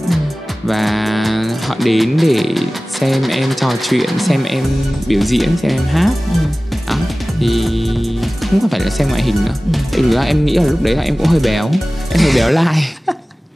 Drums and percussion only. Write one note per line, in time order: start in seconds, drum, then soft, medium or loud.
0.03 closed hi-hat soft
0.07 closed hi-hat medium
0.11 kick medium
0.11 clap medium
0.11 closed hi-hat medium
0.30 closed hi-hat medium
0.49 kick medium
0.49 clap medium
0.49 closed hi-hat medium
0.68 closed hi-hat soft
0.73 closed hi-hat medium
0.79 closed hi-hat soft
0.83 kick loud
0.83 closed hi-hat medium
0.87 clap medium
0.87 closed hi-hat medium
1.06 closed hi-hat medium
1.25 kick loud
1.25 clap medium
1.25 closed hi-hat medium
1.44 closed hi-hat soft
1.49 closed hi-hat medium
1.54 closed hi-hat soft
1.58 closed hi-hat medium
1.62 kick medium
1.62 clap medium
1.62 closed hi-hat medium
1.81 clap medium
1.81 closed hi-hat medium
2.00 kick medium
2.00 clap medium
2.00 closed hi-hat medium
2.19 clap medium
2.19 closed hi-hat soft
2.24 closed hi-hat medium
2.30 closed hi-hat soft
2.34 kick loud
2.34 closed hi-hat medium
2.38 clap medium
2.38 closed hi-hat medium
2.57 clap medium
2.57 closed hi-hat medium
2.76 kick loud
2.76 clap medium
2.76 closed hi-hat medium
2.95 clap medium
2.95 closed hi-hat soft
3.00 closed hi-hat medium
3.05 closed hi-hat soft
3.09 closed hi-hat medium
3.13 kick medium
3.13 clap medium
3.13 closed hi-hat medium
3.24 clap medium
3.32 clap medium
3.32 closed hi-hat medium
3.43 clap medium
3.51 kick medium
3.51 clap loud
3.51 closed hi-hat medium
3.62 clap medium
3.70 clap loud
3.70 closed hi-hat soft
3.75 closed hi-hat medium
3.81 clap medium
3.81 closed hi-hat soft
3.85 closed hi-hat medium
3.89 kick loud
3.89 clap loud
3.89 closed hi-hat medium
4.00 clap medium
4.08 clap loud
4.08 closed hi-hat medium
4.18 clap loud
4.64 kick loud
4.64 closed hi-hat medium
4.64 crash loud
4.83 closed hi-hat medium
4.94 kick medium
5.02 closed hi-hat medium
5.21 kick loud
5.21 snare medium
5.21 closed hi-hat soft
5.26 closed hi-hat medium
5.32 closed hi-hat soft
5.36 closed hi-hat medium
5.40 snare loud
5.40 closed hi-hat medium
5.59 closed hi-hat medium
5.69 snare medium
5.78 closed hi-hat medium
5.97 closed hi-hat medium
6.02 closed hi-hat medium
6.07 closed hi-hat medium
6.11 closed hi-hat medium
6.15 closed hi-hat medium
6.34 closed hi-hat medium
6.45 kick medium
6.53 closed hi-hat medium
6.72 kick loud
6.72 snare medium
6.72 closed hi-hat soft
6.77 closed hi-hat medium
6.83 closed hi-hat soft
6.87 closed hi-hat medium
6.91 snare loud
6.91 closed hi-hat medium
7.10 kick medium
7.10 snare medium
7.10 closed hi-hat medium
7.20 snare medium
7.28 kick loud
7.28 closed hi-hat medium
7.48 closed hi-hat medium
7.53 closed hi-hat medium
7.58 closed hi-hat medium
7.62 kick loud
7.62 closed hi-hat medium
7.66 closed hi-hat medium
7.85 closed hi-hat medium
7.96 kick medium
8.04 closed hi-hat medium
8.23 kick loud
8.23 snare medium
8.23 closed hi-hat soft
8.28 closed hi-hat medium
8.33 closed hi-hat soft
8.38 closed hi-hat medium
8.42 snare loud
8.42 closed hi-hat medium
8.61 closed hi-hat medium
8.71 snare medium
8.80 closed hi-hat medium
8.98 closed hi-hat soft
9.04 closed hi-hat medium
9.09 closed hi-hat soft
9.13 closed hi-hat medium
9.17 closed hi-hat medium
9.36 closed hi-hat medium
9.47 kick medium
9.55 closed hi-hat medium
9.74 kick loud
9.74 snare medium
9.74 closed hi-hat soft
9.79 closed hi-hat medium
9.84 closed hi-hat soft
9.89 closed hi-hat medium
9.93 snare loud
9.93 closed hi-hat medium
10.12 kick medium
10.12 snare medium
10.12 closed hi-hat medium
10.22 snare medium
10.30 kick loud
10.30 closed hi-hat medium
10.49 closed hi-hat soft
10.55 closed hi-hat medium
10.60 closed hi-hat soft
10.64 kick loud
10.64 closed hi-hat medium
10.68 closed hi-hat medium
10.87 closed hi-hat medium
10.97 kick medium
11.06 closed hi-hat medium
11.25 kick loud
11.25 snare medium
11.25 closed hi-hat soft
11.30 closed hi-hat medium
11.35 closed hi-hat soft
11.39 closed hi-hat medium
11.44 snare loud
11.44 closed hi-hat medium
11.62 closed hi-hat medium
11.73 snare medium
11.81 closed hi-hat medium
12.00 closed hi-hat soft
12.05 closed hi-hat medium
12.11 closed hi-hat medium
12.15 closed hi-hat medium
12.19 closed hi-hat medium
12.38 closed hi-hat medium